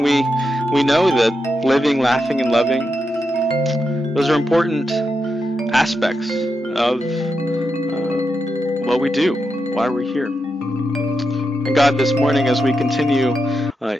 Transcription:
0.10 C3 A5
0.18 A5
0.25 A#3 A5
0.32 A5
0.40 A5
0.44 E4 A5
0.54 A5
0.59 F4 A5
0.68 A5
0.76 E4 A5
0.83 A5
0.89 A5
0.94 A#3 A5
1.02 A5
1.11 E4 G5
1.28 A#3
1.44 A#4 E5
1.62 A#3
1.78 E4
1.94 A#3
2.12 C4 E5
2.19 E5
2.26 A#3 E5
2.32 E5
2.39 E5
2.46 E4 E5
2.52 E5
2.60 A#3 E5
2.67 E5
2.74 E5
2.80 E4 E5
2.87 E5
2.93 E5
2.98 F4 E5
3.08 E5
3.14 E4 E5
3.22 E5
3.29 E5
3.34 A#3 E5
3.42 E5
3.50 D3 C5
3.68 A3
3.86 F4
4.05 G4
4.22 F4 F5
4.38 A3
4.54 F4
4.73 A3
4.89 A4 E5
5.07 A3
5.24 F4
5.42 A3
5.59 A#3 D5
5.76 A3
5.94 F4
6.12 A3
6.29 F4 C5
6.47 G4
6.65 F4
6.84 A3
7.01 E3 B4
7.09 B4
7.17 G3 B4
7.25 B4
7.32 B4
7.38 C#4 B4
7.47 B4
7.54 D4 B4
7.61 B4
7.69 B4
7.74 C#4 B4
7.83 B4
7.90 G3 B4
7.97 B4
8.05 B4
8.10 C#4 B4
8.19 B4
8.27 G3 B4
8.34 B4
8.41 B4
8.47 G4 B4
8.56 B4
8.62 G3 B4
8.69 B4
8.76 B4
8.84 C#4 B4
8.92 B4
9.00 G3 B4
9.07 B4
9.14 A3 B4
9.21 B4
9.29 B4
9.35 G3 B4
9.43 B4
9.50 C#4 B4
9.58 B4
9.66 B4
9.72 G3 B4
9.80 B4
9.89 C#4
10.09 D4
10.26 C#4
10.44 G3
10.61 A#2 C4 D4
10.69 A#2 C4 D4
10.76 A#2 C4 D4
10.83 C4 D4
10.89 A#2 C4 D4
10.95 D4 D5
11.00 A#2 C4
11.04 D4
11.08 A#2 C4 D4
11.16 A#2 C4 D4
11.24 A#2 C4 D4
11.31 A#2 C4 D4
11.39 C4 D4
11.44 A#2 C4 D4
11.52 A#2 C4 D4
11.61 A#2 C4 D4
11.65 C4 C5
11.70 A#2 D4
11.77 A#2 C4 D4
11.84 A#2 C4 D4
11.92 C4 D4
11.97 A#2 C4 C5
12.03 A#2 C4 D4
12.12 A#2 C4 D4
12.17 C4 D4 E5
12.23 A#2 D4
12.28 C4
12.33 A#2 C4 D4 F5
12.40 A#2 C4 D4 F5
12.47 A#2 C4 D4 F5
12.54 D4 F5
12.58 A#2 C4 F5
12.64 C4 D4 F5
12.68 A#2
12.72 C4 D4 F5
12.76 A#2 C4 D4
12.81 F5
12.86 A#2 C4 D4 F5
12.93 A#2 C4 D4 F5
13.00 A#2 C4 D4 F5
13.08 C4 D4 F5
13.13 A#2 C4 D4 F5
13.22 A#2 C4 D4 F5
13.29 A#2 C4 D4
13.35 C4 D4 D5
13.41 A#2 D4
13.45 C4
13.51 A#2 C4 D4
13.59 A#2 C4 D4
13.67 C4 D4

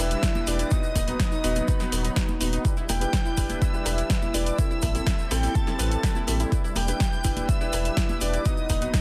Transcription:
Already playing: G3 D4 E4 G4 B4 E5 E6, downlifter
0.00 E1
0.11 closed hi-hat, shaker
0.23 D4 E4 G4 B4, kick, snare, closed hi-hat, shaker
0.35 E4, high conga, shaker
0.47 E1 D4 E4 G4 B4 D5 D6, open hi-hat, shaker
0.59 E4, closed hi-hat, shaker
0.71 F#3 B3 D#4 F#4 B4 D#5 D#6, kick, closed hi-hat, shaker
0.83 shaker
0.96 D#1 D#4, kick, open hi-hat, cowbell, high conga, high woodblock, shaker
1.08 B3 D#4 F#4 B4, closed hi-hat, shaker
1.20 D#5 D#6, kick, snare, closed hi-hat, shaker
1.32 D#4, shaker
1.44 D#1 B3 D#4 F#4 B4, open hi-hat, shaker
1.56 closed hi-hat, high conga, shaker
1.68 D#4 B4 B5, kick, closed hi-hat, shaker
1.80 B3 D#4 F#4 B4, snare, shaker
1.92 D#1, open hi-hat, cowbell, shaker
2.04 D#4, closed hi-hat, shaker
2.16 B3 D#4 F#4 B4, kick, snare, closed hi-hat, shaker
2.28 high conga, shaker
2.41 D#1 B3 D#4 F#4 B4, open hi-hat, shaker
2.52 D#4, closed hi-hat, shaker
2.65 G3 D4 E4 G4 B4, kick, closed hi-hat, shaker
2.77 E4, shaker
2.89 E1 E4 G5 G6, open hi-hat, cowbell, high conga, high woodblock, shaker
3.01 D4 E4 G4 B4, closed hi-hat, shaker
3.13 E4, kick, snare, closed hi-hat, shaker
3.26 E4, shaker
3.37 E1 D4 E4 G4 B4, kick, open hi-hat, shaker
3.50 E4, closed hi-hat, high conga, shaker
3.62 E4 E5 E6, kick, closed hi-hat, shaker
3.74 D4 E4 G4 B4, shaker
3.85 E1 E4, open hi-hat, cowbell, high woodblock, shaker
3.98 E4, closed hi-hat, shaker
4.10 D4 E4 G4 B4, kick, snare, closed hi-hat, shaker
4.22 E4, high conga, shaker
4.34 E1 D4 E4 G4 B4 D5 D6, open hi-hat, shaker
4.46 closed hi-hat, shaker
4.58 G3 C4 E4 G4 A4 E5 E6, kick, closed hi-hat, shaker
4.71 E4, shaker
4.82 A1, kick, open hi-hat, cowbell, high conga, high woodblock, shaker
4.95 C4 E4 G4 A4, closed hi-hat, shaker
5.07 E4, kick, snare, closed hi-hat, shaker
5.19 shaker
5.31 A1 C4 E4 G4 A4 G5 G6, open hi-hat, shaker
5.43 E4, open hi-hat, high conga, shaker
5.55 A5 A6, kick, closed hi-hat, shaker
5.67 C4 E4 G4 A4, snare, shaker
5.79 A1 B4, open hi-hat, cowbell, shaker
5.92 closed hi-hat, shaker
6.03 C4 E4 G4 A4 B4, kick, snare, closed hi-hat, shaker
6.15 E4, high conga, shaker
6.27 A1 C4 E4 G4 A4 E5, open hi-hat, cowbell, shaker
6.40 E4, closed hi-hat, shaker
6.52 D4 E4 G4 B4, kick, closed hi-hat, shaker
6.64 E4, shaker
6.76 E1 G5 G6, open hi-hat, cowbell, high conga, high woodblock, shaker
6.88 D4 E4 G4 B4, closed hi-hat, shaker
7.00 E4, kick, snare, closed hi-hat, shaker
7.13 shaker
7.24 E1 D4 E4 G4 B4, kick, open hi-hat, shaker
7.36 E4, closed hi-hat, high conga, shaker
7.49 E5 E6, kick, closed hi-hat, shaker
7.61 D4 E4 G4 B4, shaker
7.73 E1 E4, open hi-hat, cowbell, high woodblock, shaker
7.85 closed hi-hat, shaker
7.97 D4 E4 G4, kick, snare, closed hi-hat, shaker
8.09 E4, high conga, shaker
8.21 E1 D4 E4 G4 B4 D5 D6, open hi-hat, shaker
8.34 E4, closed hi-hat, shaker
8.45 F#3 B3 D#4 F#4 B4 D#5 D#6, kick, closed hi-hat, shaker
8.57 shaker
8.69 D#1 D#4, kick, open hi-hat, cowbell, high conga, high woodblock, shaker
8.81 B3 D#4 F#4 B4, closed hi-hat, shaker
8.94 D#5 D#6, kick, snare, closed hi-hat, shaker

